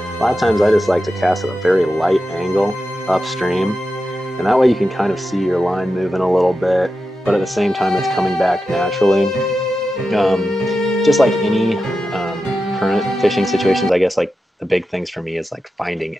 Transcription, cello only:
0.00 0.47 F2 medium
0.45 1.72 G2 medium
1.73 6.99 C3 medium
7.26 7.34 C3 medium
7.97 8.05 C3 medium
8.68 8.76 C3 medium
9.35 9.43 C3 medium
9.98 10.06 C3 medium
10.60 10.68 C3 medium
11.24 11.32 C3 medium
11.85 11.93 C3 medium
12.46 12.54 C3 medium
13.05 13.13 C3 medium
13.61 13.69 C3 medium

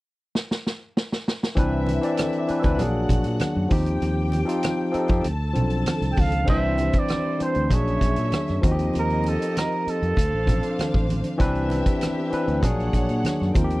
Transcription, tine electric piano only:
1.55 1.87 E3 loud
1.55 1.88 C4 medium
1.55 1.88 D4 medium
1.55 1.89 B4 loud
2.01 2.33 E3 medium
2.01 2.34 C4 medium
2.01 2.34 D4 medium
2.01 2.35 D5 medium
2.47 2.58 E3 medium
2.47 2.59 C4 medium
2.47 2.59 D4 medium
2.47 2.60 B4 medium
2.62 2.78 E3 medium
2.62 2.79 C4 medium
2.62 2.79 D4 medium
2.62 2.80 B4 medium
2.77 3.52 F#3 medium
2.77 3.53 A#3 medium
2.77 3.53 D4 medium
2.77 3.54 G#4 medium
3.69 4.32 F3 medium
3.69 4.32 C4 medium
3.69 4.33 D#4 medium
3.69 4.33 G4 loud
4.45 4.78 F3 medium
4.45 4.78 C4 medium
4.45 4.79 D#4 medium
4.45 4.80 F4 medium
4.91 5.03 F3 medium
4.91 5.04 C4 medium
4.91 5.05 D#4 medium
4.91 5.05 A4 medium
5.07 5.24 F3 medium
5.07 5.24 C4 medium
5.07 5.25 D#4 medium
5.07 5.25 G4 medium
5.53 6.17 F3 medium
5.53 6.17 C4 medium
5.53 6.18 D4 medium
5.53 6.19 A4 medium
6.44 6.53 D3 medium
6.44 7.09 C4 medium
6.44 7.10 D4 medium
6.44 7.11 C5 medium
6.51 7.12 E3 medium
7.38 7.70 E3 medium
7.38 7.71 C4 medium
7.38 7.71 D4 medium
7.43 7.72 C5 medium
7.69 8.44 F#3 medium
7.69 8.44 A#3 medium
7.69 8.45 D4 medium
7.69 8.46 G#4 medium
8.62 9.61 F3 medium
8.62 9.61 C4 medium
8.62 9.62 D#4 medium
8.62 8.71 F#4 medium
8.72 9.66 G4 loud
10.46 11.10 F3 medium
10.46 11.10 C4 medium
10.46 11.11 D4 medium
10.46 11.11 A4 medium
11.38 12.02 E3 loud
11.38 12.02 C4 loud
11.38 12.03 D4 loud
11.38 12.03 B4 loud
12.30 12.62 E3 medium
12.30 12.63 C4 medium
12.30 12.63 D4 medium
12.30 12.64 B4 medium
12.61 13.36 F#3 medium
12.61 13.37 A#3 medium
12.61 13.37 D4 medium
12.61 13.38 G#4 loud
13.54 13.80 F3 medium
13.54 13.80 C4 medium
13.54 13.80 D#4 medium
13.54 13.63 F4 medium
13.64 13.80 G4 loud

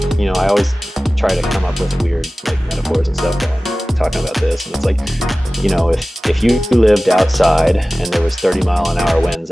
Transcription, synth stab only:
1.43 1.55 A#3 medium
1.43 1.55 F4 medium
1.43 1.55 F#4 medium
1.43 1.55 D#5 medium
3.18 3.28 A#3 medium
3.18 3.28 F4 medium
3.18 3.28 F#4 medium
3.18 3.28 D#5 loud
3.65 5.05 A#3 medium
3.65 5.05 F4 medium
3.65 5.05 F#4 medium
3.65 5.05 C#5 medium
5.21 5.33 A#3 medium
5.21 5.33 F4 medium
5.21 5.33 F#4 medium
5.21 5.33 D#5 medium
7.10 7.22 A#3 medium
7.10 7.22 F4 medium
7.10 7.21 F#4 medium
7.10 7.22 D#5 medium
8.99 9.10 A#3 medium
8.99 9.10 F4 medium
8.99 9.11 F#4 medium
8.99 9.10 D#5 medium

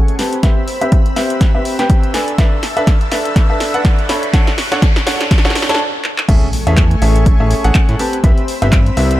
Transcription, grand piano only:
0.00 0.16 C#4 medium
0.00 0.16 G#4 medium
0.00 0.16 A4 medium
0.00 0.16 F#5 medium
0.19 0.36 C4 medium
0.19 0.36 G4 medium
0.19 0.36 B4 medium
0.19 0.36 A5 medium
0.43 0.60 C4 medium
0.43 0.60 G4 medium
0.43 0.60 B4 medium
0.43 0.60 E5 medium
0.81 0.96 C4 medium
0.81 0.96 G4 medium
0.81 0.96 B4 medium
0.81 0.96 E5 loud
1.16 1.51 C4 medium
1.16 1.51 G4 medium
1.16 1.51 B4 medium
1.16 1.51 E5 medium
1.55 1.76 C4 medium
1.55 1.76 G4 medium
1.55 1.76 B4 medium
1.55 1.76 E5 medium
1.79 2.11 C4 medium
1.79 2.11 G4 medium
1.79 2.11 B4 medium
1.79 2.11 G5 medium
2.14 2.31 D4 medium
2.14 2.31 A4 medium
2.14 2.31 B4 medium
2.14 2.31 G#5 medium
2.38 2.55 D4 medium
2.38 2.55 A4 medium
2.38 2.55 B4 medium
2.38 2.55 E5 loud
2.77 2.91 D4 loud
2.77 2.91 A4 medium
2.77 2.91 B4 medium
2.77 2.91 E5 loud
3.12 3.46 D4 medium
3.12 3.46 A4 medium
3.12 3.46 B4 medium
3.12 3.46 E5 medium
3.50 3.71 D4 medium
3.50 3.71 A4 medium
3.50 3.71 B4 medium
3.50 3.71 E5 medium
3.74 4.07 D4 medium
3.74 4.07 A4 medium
3.74 4.07 B4 medium
3.74 4.07 F#5 medium
4.09 4.26 D4 medium
4.09 4.26 A4 medium
4.09 4.26 C#5 medium
4.09 4.26 B5 medium
4.33 4.50 D4 medium
4.33 4.50 A4 medium
4.33 4.50 C#5 medium
4.33 4.50 F#5 loud
4.72 4.86 D4 loud
4.72 4.86 A4 medium
4.72 4.86 C#5 medium
4.72 4.86 F#5 loud
5.07 5.42 D4 medium
5.07 5.42 A4 medium
5.07 5.42 C#5 medium
5.07 5.42 F#5 medium
5.45 5.66 D4 medium
5.45 5.66 A4 medium
5.45 5.66 C#5 medium
5.45 5.66 F#5 medium
5.69 5.80 D4 medium
5.69 5.80 A4 medium
5.69 5.80 C#5 medium
5.69 5.80 A5 loud
6.29 6.45 C#4 medium
6.29 6.45 G#4 medium
6.29 6.45 A4 medium
6.29 6.45 E5 medium
6.67 6.81 C#4 medium
6.67 6.81 G#4 medium
6.67 6.81 A4 medium
6.67 6.81 E5 loud
7.02 7.37 C#4 medium
7.02 7.37 G#4 medium
7.02 7.37 A4 medium
7.02 7.37 E5 medium
7.40 7.61 C#4 medium
7.40 7.61 G#4 medium
7.40 7.61 A4 medium
7.40 7.61 E5 medium
7.64 7.97 C#4 medium
7.64 7.97 G#4 medium
7.64 7.97 A4 medium
7.64 7.97 F#5 loud
7.99 8.16 C4 medium
7.99 8.16 G4 medium
7.99 8.16 B4 medium
7.99 8.16 A5 loud
8.24 8.40 C4 medium
8.24 8.40 G4 medium
8.24 8.40 B4 medium
8.24 8.40 E5 loud
8.62 8.76 C4 medium
8.62 8.76 G4 medium
8.62 8.76 B4 medium
8.62 8.76 E5 loud
8.97 9.20 C4 medium
8.97 9.20 G4 medium
8.97 9.20 B4 medium
8.97 9.20 E5 medium

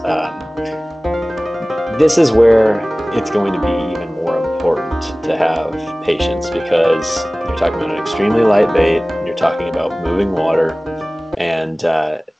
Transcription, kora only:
0.00 0.91 C4 medium
0.00 0.24 D#4 medium
0.00 1.12 F4 medium
0.00 0.65 G#4 medium
0.07 0.56 D#3 medium
0.25 1.43 D#4 medium
0.57 1.10 D#3 medium
0.72 1.99 A#4 medium
1.04 2.39 F3 medium
1.14 1.54 F5 medium
1.22 1.43 D#5 medium
1.30 2.32 C5 medium
1.37 1.61 D5 medium
1.45 1.68 D#5 medium
1.54 1.77 F5 medium
1.62 1.93 D5 medium
1.70 3.50 C4 medium
1.70 1.99 D#5 medium
1.78 2.09 F5 medium
1.86 2.57 G5 medium
1.93 2.24 D5 medium
2.01 2.18 D#5 medium
2.09 3.09 F5 medium
2.18 3.15 F4 medium
2.18 3.25 D#5 medium
2.25 2.72 D5 medium
2.33 2.58 C5 medium
2.42 2.65 A#4 medium
2.51 2.74 G#4 medium
2.58 3.77 C5 medium
2.66 3.14 D#3 medium
2.66 2.90 A#4 medium
2.75 2.98 G#4 medium
2.83 3.04 G4 medium
2.91 4.18 A#4 medium
2.98 3.22 G#4 medium
3.07 3.29 G4 medium
3.15 3.68 D#3 medium
3.15 3.39 F4 medium
3.23 4.59 G#4 medium
3.30 4.71 G4 medium
3.39 4.76 F4 medium
3.48 4.90 D#4 medium
3.55 3.86 D4 medium
3.62 4.96 F3 medium
3.80 4.87 D#5 medium
3.95 5.14 C5 medium
4.27 6.07 C4 medium
4.44 5.40 A#4 medium
4.76 6.28 F4 medium
4.76 6.18 G4 medium
4.91 5.93 D#4 medium
5.23 5.71 D#3 medium
5.40 6.68 A#4 medium
5.73 6.25 D#3 medium
5.87 6.83 D5 medium
6.19 7.53 F3 medium
6.44 6.68 F5 medium
6.52 7.42 G#5 medium
6.60 7.53 G5 medium
6.69 7.16 F5 medium
6.77 7.01 D#5 medium
6.84 8.64 C4 medium
6.84 7.08 D5 medium
6.92 7.33 C5 medium
7.02 7.24 D#5 medium
7.09 7.31 D5 medium
7.16 8.16 F5 medium
7.25 7.47 D#5 medium
7.33 8.12 F4 medium
7.33 7.56 C5 medium
7.41 7.87 D5 medium
7.48 7.73 A#4 medium
7.57 8.75 C5 medium
7.66 7.80 G#4 medium
7.73 7.89 A#4 medium
7.81 8.29 D#3 medium
7.81 8.04 G#4 medium
7.89 9.16 A#4 medium
7.98 8.21 G4 medium
8.05 8.27 G#4 medium
8.12 8.30 F4 medium
8.21 8.37 G4 medium
8.30 8.81 D#3 medium
8.30 8.52 F4 medium
8.37 9.78 G4 medium
8.45 8.68 D#4 medium
8.53 9.90 F4 medium
8.62 9.00 D4 medium
8.69 10.05 D#4 medium
8.76 10.09 F3 medium
8.94 10.01 D#5 medium
9.09 10.28 C5 medium
9.41 11.21 C4 medium
9.59 10.53 A#4 medium
9.90 11.35 F4 medium
10.05 11.07 D#4 medium
10.37 10.85 D#3 medium
10.54 11.35 A#4 medium
10.86 11.35 D#3 medium
11.01 11.35 D5 medium

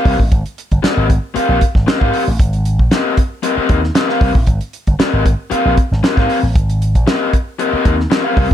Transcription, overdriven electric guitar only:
0.00 0.15 C4 medium
0.00 0.14 G4 medium
0.00 0.14 A#4 medium
0.00 0.14 F5 medium
0.83 1.05 C4 medium
0.83 1.05 G4 medium
0.83 1.05 A#4 medium
0.83 1.05 D#5 loud
1.34 1.56 C4 medium
1.34 1.57 G4 medium
1.34 1.57 A#4 medium
1.34 1.57 F5 medium
1.87 2.00 C4 medium
1.87 2.00 G4 medium
1.87 1.99 A#4 medium
1.87 2.00 D#5 medium
2.00 2.22 C4 medium
2.00 2.22 G4 medium
2.00 2.22 A#4 medium
2.00 2.22 F5 medium
2.91 3.13 C4 medium
2.91 3.13 G4 medium
2.91 3.13 A#4 medium
2.91 3.13 D#5 medium
3.43 3.57 C4 medium
3.43 3.56 G4 medium
3.43 3.56 A#4 medium
3.43 3.55 D#5 medium
3.56 3.78 C4 medium
3.56 3.78 G4 medium
3.56 3.78 A#4 medium
3.56 3.78 D#5 medium
3.95 4.09 C4 medium
3.95 4.09 G4 medium
3.95 4.08 A#4 medium
3.95 4.09 D#5 medium
4.09 4.30 C4 medium
4.09 4.30 G4 medium
4.09 4.30 A#4 medium
4.09 4.30 F5 medium
4.99 5.21 C4 medium
4.99 5.21 G4 loud
4.99 5.21 A#4 loud
4.99 5.21 D#5 loud
5.50 5.72 C4 medium
5.50 5.72 G4 medium
5.50 5.73 A#4 medium
5.50 5.73 F5 medium
6.03 6.16 C4 medium
6.03 6.16 G4 medium
6.03 6.15 A#4 medium
6.03 6.16 D#5 medium
6.16 6.38 C4 medium
6.16 6.38 G4 medium
6.16 6.38 A#4 medium
6.16 6.37 F5 medium
7.07 7.28 C4 medium
7.07 7.28 G4 medium
7.07 7.29 A#4 medium
7.07 7.29 D#5 loud
7.59 7.73 C4 medium
7.59 7.72 G4 medium
7.59 7.72 A#4 medium
7.59 7.71 D#5 medium
7.72 7.94 C4 medium
7.72 7.94 G4 medium
7.72 7.94 A#4 medium
7.72 7.93 D#5 medium
8.10 8.25 C4 medium
8.10 8.24 G4 medium
8.10 8.24 A#4 medium
8.10 8.24 D#5 medium
8.24 8.46 C4 medium
8.24 8.46 G4 medium
8.24 8.46 A#4 medium
8.24 8.45 F5 medium

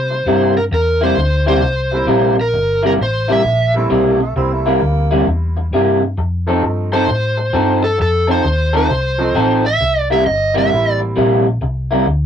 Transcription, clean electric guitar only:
0.11 muted clean electric guitar stroke soft
0.27 0.56 C3 medium
0.27 0.56 G3 medium
0.27 0.55 A#3 medium
0.27 0.55 E4 medium
0.56 muted clean electric guitar stroke soft
0.72 muted clean electric guitar stroke soft
1.01 1.16 C3 medium
1.01 1.17 G3 medium
1.01 1.17 A#3 medium
1.01 1.17 E4 medium
1.17 muted clean electric guitar stroke soft
1.46 1.61 C3 medium
1.46 1.61 G3 medium
1.46 1.62 A#3 medium
1.46 1.62 E4 loud
1.62 muted clean electric guitar stroke soft
1.91 muted clean electric guitar stroke soft
2.07 2.37 C3 medium
2.07 2.37 G3 medium
2.07 2.36 A#3 medium
2.07 2.36 E4 medium
2.37 muted clean electric guitar stroke soft
2.54 muted clean electric guitar stroke soft
2.83 2.98 C3 medium
2.83 2.98 G3 medium
2.83 2.98 A#3 medium
2.83 2.99 E4 medium
2.99 muted clean electric guitar stroke soft
3.28 3.42 C3 medium
3.28 3.42 G3 medium
3.28 3.42 A#3 medium
3.28 3.43 E4 medium
3.43 muted clean electric guitar stroke soft
3.74 muted clean electric guitar stroke medium
3.90 4.20 C3 medium
3.90 4.19 G3 medium
3.90 4.19 A#3 medium
3.90 4.19 E4 medium
4.20 muted clean electric guitar stroke soft
4.36 muted clean electric guitar stroke soft
4.66 4.81 C3 medium
4.66 4.81 G3 medium
4.66 4.81 A#3 medium
4.66 4.82 E4 medium
4.82 muted clean electric guitar stroke soft
5.11 5.26 C3 medium
5.11 5.26 G3 medium
5.11 5.27 A#3 medium
5.11 5.27 E4 medium
5.27 muted clean electric guitar stroke soft
5.57 muted clean electric guitar stroke soft
5.73 6.02 C3 medium
5.73 6.02 G3 medium
5.73 6.01 A#3 medium
5.73 6.01 E4 medium
6.02 muted clean electric guitar stroke soft
6.18 muted clean electric guitar stroke soft
6.47 6.62 F3 medium
6.47 6.62 C4 medium
6.47 6.63 D#4 medium
6.47 6.63 A4 medium
6.63 muted clean electric guitar stroke soft
6.92 7.07 F3 medium
6.92 7.07 C4 medium
6.92 7.08 D#4 medium
6.92 7.08 A4 loud
7.08 muted clean electric guitar stroke soft
7.37 muted clean electric guitar stroke soft
7.53 7.83 F3 medium
7.53 7.82 C4 medium
7.53 7.82 D#4 medium
7.53 7.81 A4 medium
7.82 muted clean electric guitar stroke soft
7.98 muted clean electric guitar stroke soft
8.27 8.43 F3 medium
8.27 8.43 C4 medium
8.27 8.43 D#4 medium
8.27 8.43 A4 medium
8.44 muted clean electric guitar stroke soft
8.73 8.88 F3 medium
8.73 8.89 C4 medium
8.73 8.89 D#4 medium
8.73 8.90 A4 medium
8.90 muted clean electric guitar stroke soft
9.19 muted clean electric guitar stroke medium
9.35 9.65 F3 medium
9.35 9.64 C4 medium
9.35 9.64 D#4 medium
9.35 9.64 A4 medium
9.65 muted clean electric guitar stroke soft
9.81 muted clean electric guitar stroke soft
10.10 10.25 C3 medium
10.10 10.25 G3 medium
10.10 10.25 A#3 medium
10.10 10.25 E4 medium
10.26 muted clean electric guitar stroke soft
10.54 10.70 C3 medium
10.54 10.71 G3 medium
10.54 10.71 A#3 medium
10.54 10.71 E4 medium
10.72 muted clean electric guitar stroke soft
11.00 muted clean electric guitar stroke medium
11.16 11.46 C3 medium
11.16 11.46 G3 medium
11.16 11.45 A#3 medium
11.16 11.45 E4 medium
11.46 muted clean electric guitar stroke soft
11.61 muted clean electric guitar stroke soft
11.91 12.06 C3 medium
11.91 12.06 G3 medium
11.91 12.06 A#3 medium
11.91 12.06 E4 medium
12.07 muted clean electric guitar stroke soft

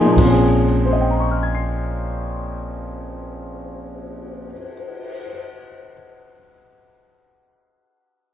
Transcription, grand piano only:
0.00 0.10 F3 medium
0.00 0.17 A#3 medium
0.00 0.17 D#4 medium
0.00 0.18 G#4 medium
0.05 4.46 A#2 medium
0.12 4.52 F3 medium
0.18 4.59 C4 medium
0.25 4.66 C#4 medium
0.30 4.71 G#4 medium
0.85 5.22 C5 medium
0.93 5.29 D#5 soft
1.01 5.38 G5 soft
1.11 5.47 A#5 soft
1.20 5.57 C#6 soft
1.31 5.68 F6 soft
1.43 5.80 G#6 soft
1.55 5.91 C7 soft

